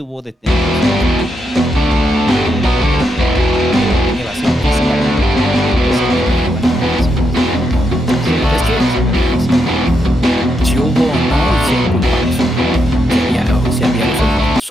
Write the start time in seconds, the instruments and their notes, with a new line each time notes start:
0.46 fingered electric bass E1, overdriven electric guitar E2 B2 E3, kick, crash
0.64 crash
0.82 fingered electric bass G1, overdriven electric guitar G2 D3 G3, snare, crash
1.00 fingered electric bass E1, overdriven electric guitar E2 B2 E3, kick, crash
1.19 muted overdriven electric guitar stroke, crash
1.37 crash
1.47 snare
1.55 fingered electric bass E1, overdriven electric guitar E2 B2, snare, crash
1.73 fingered electric bass D2, overdriven electric guitar D3 A3, kick, crash
1.77 overdriven electric guitar D4
1.91 kick, crash
2.10 crash
2.26 fingered electric bass G1, overdriven electric guitar G2 D3, snare, crash
2.31 overdriven electric guitar G3
2.45 fingered electric bass E1, overdriven electric guitar E2 B2, crash
2.63 fingered electric bass B1, overdriven electric guitar B2 F#3 B3, kick, crash
2.81 fingered electric bass D2, overdriven electric guitar D3 A3 D4, kick, crash
2.92 snare
3.00 muted overdriven electric guitar stroke, snare, crash
3.18 fingered electric bass E1, overdriven electric guitar E2 B2 E3, kick, crash
3.36 fingered electric bass E1, overdriven electric guitar E2 B2 E3, kick, crash
3.54 crash
3.72 fingered electric bass G1, overdriven electric guitar G2 D3 G3, snare, crash
3.90 fingered electric bass E1, overdriven electric guitar E2 B2 E3, kick, crash
4.08 muted overdriven electric guitar stroke, crash
4.26 crash
4.36 snare
4.44 fingered electric bass E1, overdriven electric guitar E2 B2, snare, crash
4.54 snare
4.61 fingered electric bass D2, overdriven electric guitar D3, kick, crash
4.65 overdriven electric guitar A3 D4
4.81 snare
5.00 snare
5.17 fingered electric bass G1, overdriven electric guitar G2 D3, kick
5.22 overdriven electric guitar G3
5.36 fingered electric bass G1, overdriven electric guitar G2 D3, snare
5.40 overdriven electric guitar G3
5.53 snare
5.71 fingered electric bass E1, kick
5.76 overdriven electric guitar E2 B2 E3
5.90 fingered electric bass B1, overdriven electric guitar B2, snare
5.95 overdriven electric guitar F#3 B3
6.09 fingered electric bass E1, overdriven electric guitar E2 B2 E3, snare
6.26 fingered electric bass E1, overdriven electric guitar E2 B2, kick, open hi-hat
6.30 overdriven electric guitar E3
6.45 fingered electric bass E1, overdriven electric guitar E2 B2
6.62 fingered electric bass E1, overdriven electric guitar E2 B2, snare, open hi-hat
6.80 fingered electric bass E1, overdriven electric guitar E2 B2 E3
6.92 snare
6.99 overdriven electric guitar E2 B2, fingered electric bass E2, kick, open hi-hat
7.17 fingered electric bass E1, overdriven electric guitar E2 B2, kick
7.35 fingered electric bass E1, overdriven electric guitar E2 B2 E3, snare, open hi-hat
7.51 fingered electric bass E1, overdriven electric guitar E2 B2
7.71 fingered electric bass E1, overdriven electric guitar E2 B2, kick, open hi-hat
7.88 fingered electric bass E1, overdriven electric guitar E2
7.92 overdriven electric guitar B2
8.07 fingered electric bass B1, overdriven electric guitar E2 B2, snare, open hi-hat
8.25 overdriven electric guitar E2 B2 E3, fingered electric bass E2
8.35 snare
8.42 fingered electric bass D2, overdriven electric guitar D3 A3 D4, kick, open hi-hat
8.60 fingered electric bass A1, overdriven electric guitar D3 A3 D4, kick
8.76 fingered electric bass B1, overdriven electric guitar B2 F#3 B3, snare, open hi-hat
8.94 fingered electric bass B1, overdriven electric guitar B2 F#3, kick
9.13 fingered electric bass E1, overdriven electric guitar E2 B2 E3, kick, open hi-hat
9.32 fingered electric bass E1, overdriven electric guitar E2 B2
9.49 fingered electric bass E1, overdriven electric guitar E2 B2, snare, open hi-hat
9.66 fingered electric bass E1, overdriven electric guitar E2 B2 E3
9.87 fingered electric bass E2, overdriven electric guitar E2 B2, kick, open hi-hat
10.04 fingered electric bass E1, overdriven electric guitar E2 B2, kick
10.22 fingered electric bass E1, overdriven electric guitar E2 B2 E3, snare, open hi-hat
10.40 fingered electric bass E1, overdriven electric guitar E2 B2
10.58 fingered electric bass E1, overdriven electric guitar E2 B2, kick, open hi-hat
10.76 fingered electric bass E1, overdriven electric guitar E2 B2
10.94 fingered electric bass B1, overdriven electric guitar E2 B2, snare, open hi-hat
11.13 fingered electric bass E2, overdriven electric guitar E2 B2 E3
11.30 fingered electric bass D2, overdriven electric guitar D3 A3 D4, kick, open hi-hat
11.48 fingered electric bass A1, overdriven electric guitar D3 A3 D4, kick
11.66 fingered electric bass B1, overdriven electric guitar B2 F#3 B3, snare
11.85 fingered electric bass F#2, overdriven electric guitar B2 F#3, floor tom
12.02 fingered electric bass E1, overdriven electric guitar E2 B2 E3, kick, open hi-hat, crash
12.22 fingered electric bass E1, overdriven electric guitar E2 B2
12.38 fingered electric bass E1, overdriven electric guitar E2 B2, snare, open hi-hat
12.57 fingered electric bass E1, overdriven electric guitar E2 B2 E3
12.74 fingered electric bass E2, overdriven electric guitar E2 B2, kick, open hi-hat
12.85 snare
12.92 fingered electric bass E1, overdriven electric guitar E2 B2, kick
13.10 fingered electric bass E1, overdriven electric guitar E2 B2 E3, snare, open hi-hat
13.29 fingered electric bass E1, overdriven electric guitar E2 B2
13.46 fingered electric bass E1, overdriven electric guitar E2 B2, kick, open hi-hat
13.65 fingered electric bass E1, overdriven electric guitar E2 B2
13.82 fingered electric bass B1, overdriven electric guitar E2 B2, snare, open hi-hat
14.00 fingered electric bass C#2, overdriven electric guitar E2 B2 E3
14.18 fingered electric bass D2, overdriven electric guitar D3 A3 D4, kick, open hi-hat
14.37 fingered electric bass C#2, overdriven electric guitar D3 A3, kick
14.42 overdriven electric guitar D4
14.55 fingered electric bass B1, overdriven electric guitar B2, snare, open hi-hat